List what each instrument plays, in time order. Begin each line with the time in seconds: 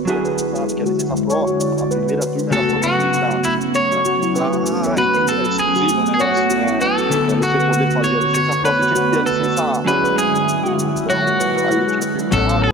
Already playing: analog synth pad C#6
0.05 analog synth pad D3 G#3 E4 F#4, hollow-body jazz guitar F#3 D4 E4, steel pan F#4, shaker
0.10 hollow-body jazz guitar G#4
0.25 steel pan B4, shaker
0.38 shaker
0.56 shaker
0.69 shaker
0.86 steel pan F#4, shaker
1.00 shaker
1.17 shaker
1.30 steel pan C#5, shaker
1.47 steel pan F#4, shaker
1.60 steel pan D5, shaker
1.78 steel pan D5, shaker
1.91 steel pan B4, shaker
2.08 steel pan F#4, shaker
2.22 shaker
2.39 shaker
2.50 hollow-body jazz guitar C#3 A3 B3, analog synth pad F#3 A3 B3 C#4, steel pan F#4, clean electric guitar A4, shaker
2.55 hollow-body jazz guitar F#4
2.69 steel pan B4, shaker
2.83 clean electric guitar F#4, shaker
3.00 shaker
3.14 shaker
3.31 steel pan F#4, shaker
3.44 clean electric guitar E4, shaker
3.61 shaker
3.75 steel pan C#5, clean electric guitar C#5, shaker
3.92 steel pan F#4, shaker
4.05 steel pan F#4, shaker
4.23 steel pan E4, shaker
4.36 steel pan B4, shaker
4.53 steel pan F#4, shaker
4.66 shaker
4.84 shaker
4.97 steel pan F#4, clean electric guitar B4, shaker
5.14 steel pan B4, shaker
5.28 clean electric guitar A4, shaker
5.45 shaker
5.58 clean electric guitar G#4, shaker
5.75 steel pan F#4, shaker
5.89 shaker
6.06 shaker
6.14 clean electric guitar G#4
6.20 clean electric guitar F#4, steel pan C#5, shaker
6.37 steel pan F#4, shaker
6.50 steel pan F#4, shaker
6.68 steel pan E4, shaker
6.81 clean electric guitar A4, steel pan B4, shaker
6.98 steel pan F#4, shaker
7.09 hollow-body jazz guitar D3 B3, analog synth pad D3, shaker
7.14 hollow-body jazz guitar A4
7.29 shaker
7.42 steel pan F#4, clean electric guitar F#4, shaker
7.59 steel pan B4, shaker
7.73 shaker
7.90 shaker
8.04 clean electric guitar C#5, shaker
8.20 steel pan F#4, shaker
8.34 clean electric guitar C#5, shaker
8.52 shaker
8.64 clean electric guitar B4, steel pan C#5, shaker
8.82 steel pan F#4, shaker
8.95 steel pan F#4, shaker
9.13 shaker
9.26 clean electric guitar A4, steel pan B4, shaker
9.43 steel pan F#4, shaker
9.57 shaker
9.74 shaker
9.84 hollow-body jazz guitar F#3 C#4 D4 E4, analog synth pad F#3 G#3 E4, steel pan F#4, clean electric guitar B4, shaker
9.89 hollow-body jazz guitar G#4
10.04 steel pan B4, shaker
10.18 clean electric guitar G#4, shaker
10.35 shaker
10.49 shaker
10.65 steel pan F#4, shaker
10.79 shaker
10.97 shaker
11.10 clean electric guitar F#4, steel pan C#5, shaker
11.27 steel pan F#4, shaker
11.40 steel pan B4, shaker
11.57 steel pan B4, shaker
11.71 steel pan E4, shaker
11.88 steel pan G#4, shaker
12.02 shaker
12.19 shaker
12.31 fretless electric bass A1, hollow-body jazz guitar F#3 B3 C#4 A4, analog synth pad A3 C#5 F#5 B5, clean electric guitar A4, kick, closed hi-hat, shaker
12.49 closed hi-hat, shaker
12.64 clean electric guitar F#4